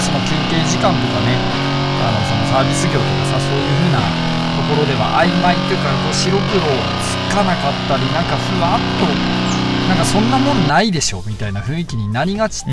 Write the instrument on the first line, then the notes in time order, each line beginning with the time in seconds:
distorted electric guitar
Already playing: B1 F#2 B2
1.50 F#2 C#3 F#3
3.99 E2 B2 E3
5.23 F#2 C#3 F#3
6.48 B1 F#2 B2
8.99 B1 F#2 B2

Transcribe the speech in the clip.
その休憩時間とかねあのそのサービス業とかさそういう風なところでは曖昧というかこう白黒つかなかったりなんかふわっとなんかそんなもんないでしょみたいな雰囲気になりがちうん。